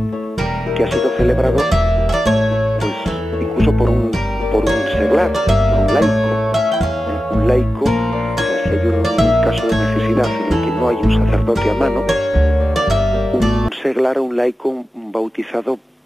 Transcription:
Already playing: A3
0.12 E4 A4 C#5
0.38 E1 E3 G3 A#4
0.66 E4 G4 A#4
0.91 A#3 E4 G4 A#4 C#5
1.19 A#1 E3
1.45 E4 G4 A#4
1.58 A#3 D5
1.71 E1 E3 A#3 E5
1.98 E4 G4 A#4
2.09 A#3 C#4 E5
2.14 D5
2.26 A1 A3 C#5
2.51 E4 A4 C#5
2.78 G3 E4 A4 A#4 C#5
3.05 E2 E3 A4
3.32 E4 A4 C#5
3.59 A1 A3
3.85 E4 A4 C#5
4.13 G1 G3 A#4
4.40 G4 A#4 D5
4.66 A#3 D4 G4 A#4 C#5
4.93 D2 D3
5.19 G4 A#4 D5
5.35 A#3 D5
5.46 G1 G3 A#3 E5
5.72 G4 A#4 D5
5.88 A#3 D5
5.99 A1 A3 C#5
6.25 E4 A4 C#5
6.51 E4 A4 C#5 E5
6.56 C#4
6.72 E4 G5
6.80 E2 E3 C#4 F5
7.06 E3 A4 C#5
7.32 A1 A3
7.59 E4 A4 C#5
7.85 A#1 F3 A#3 A#4
8.11 F4 A#4 D5
8.37 A#3 D4 F4 A#4 C#5
8.65 F2 F3
8.92 F4 A#4 D5
9.05 A#3 D5
9.18 A#1 A#3 E5
9.45 F4 A#4 D5
9.57 A#3 D5
9.69 A1 A3 C#5
9.97 E4 A4 C#5
10.23 G3 E4 A4 A#4 C#5
10.50 E2 E3 A4
10.77 E4 A4 C#5
11.03 A1 A3
11.27 E4 A4 C#5
11.55 G1 G3 A#4
11.80 G4 A#4 D5
12.07 A#3 D4 G4 A#4 C#5
12.33 D2 D3
12.60 G4 A#4 D5
12.76 A#3 D5
12.86 G1 G3 A#3
12.90 E5
13.13 G4 A#4 D5
13.40 A1 A3 D5
13.65 E4

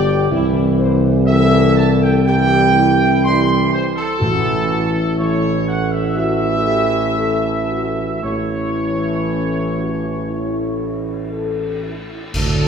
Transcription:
Already playing: G1 B2 G3 G4 D5
0.31 C2 E3 G3 E4
0.79 C5
1.26 E3 G3 A4 E5
1.76 A5
2.01 G5
2.24 E3 G3 G4 G5
2.74 E4
3.23 E3 G3 C6
3.73 C5
3.95 A4
4.18 A1 A2 E3 A3 F#4
4.69 E4
5.18 E3 A3 C#5
5.68 F#5
5.92 E5
6.17 E3 A3 F#4 E5
6.67 G4
7.19 A4
7.71 F#4
8.23 A1 E3 A3 E4 C#5
9.26 C#4
9.78 F#4
10.03 E4
10.30 E4
11.32 A4
11.84 E4
12.09 E4
12.33 D2 A2 A3 A4, concert bass drum, crash

